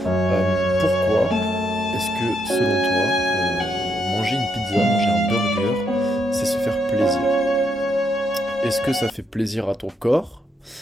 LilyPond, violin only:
\new Staff \with { instrumentName = "Violin" } { \time 4/4 \key cis \phrygian \tempo 4 = 53 cis''4 a''4 gis''4 fis''4 | eis''8 d''16 b'16 cis''2~ cis''8. fis''16 | }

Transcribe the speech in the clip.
Euh, pourquoi est-ce que selon toi, manger une pizza, manger un burger, c'est se faire plaisir? Est-ce que ça fait plaisir à ton corps?